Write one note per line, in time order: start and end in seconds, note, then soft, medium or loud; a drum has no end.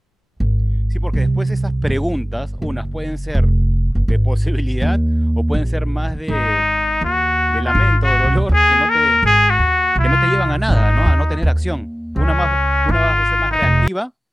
0.40 1.10 G#1 medium
1.13 1.84 C2 medium
1.87 2.58 G1 medium
2.62 3.31 F#1 medium
3.35 3.91 F1 medium
3.95 4.07 F#1 medium
4.08 4.78 G#1 medium
4.82 5.52 D#2 medium
5.54 6.11 A#1 medium
6.15 muted upright bass stroke soft
6.28 6.98 G#1 medium
6.28 7.00 D#4 medium
7.01 7.72 D#2 medium
7.01 7.60 F#4 medium
7.65 7.99 F4 medium
7.75 8.21 G#1 medium
8.03 8.36 F#4 medium
8.24 8.36 C2 medium
8.37 8.48 D#2 medium
8.49 9.19 D#2 medium
8.54 8.91 G#4 medium
8.89 9.25 A#4 medium
9.23 9.57 G#1 medium
9.23 9.51 G#4 medium
9.50 9.98 F#4 medium
9.59 9.93 D#2 medium
9.95 10.66 C2 medium
9.95 10.54 F4 medium
10.69 11.03 G#1 medium
10.73 11.41 D#4 medium
11.05 11.40 D#2 medium
11.43 12.13 D#2 medium
12.16 12.86 C#2 medium
12.16 12.92 C#4 medium
12.89 13.59 G#1 medium
12.89 13.50 F4 medium
13.51 13.88 D#4 medium
13.62 13.88 F1 medium